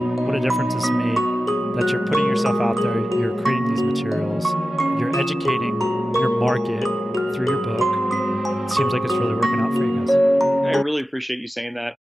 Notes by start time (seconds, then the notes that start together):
Already playing: B2 F#3 B3 D#4 F#4 B5
0.18 D#5
0.50 B5
0.83 B3 D#6
1.16 F#4 C#6
1.47 A#2 F#3 G#3 G#4 D#6
1.81 F#4 F#6
2.13 A#4 C#6
2.46 G#5 D#6
2.77 G#4 D#6
3.12 F#4
3.45 C#3 A#3 C#6
3.78 F#4
4.11 D#3 F3 C#4 D#5
4.45 C#6
4.79 C#4 C#6
5.13 F4 D#6
5.45 A#2 F#3 G#3 G#4 C#6
5.81 F#4 A#5
6.14 A#4 C#6
6.48 G#5
6.82 G#4 D#6
7.14 F#4 F6
7.47 G#2 C4 G#4 D#6
7.79 F#4 C6
8.11 C4 D#6
8.45 G#5
8.71 D#6
8.77 G#4 C#6
9.09 F#4 D#6
9.41 C#3 A#3 C#6
9.76 F#4
10.08 C#5
10.41 A#5
10.73 G#3 F4 G#4 G#5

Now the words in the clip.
what a difference it's made that you're putting yourself out there, you're creating these materials, you're educating your market through your book. It seems like it's really working out for you guys. I really appreciate you saying that.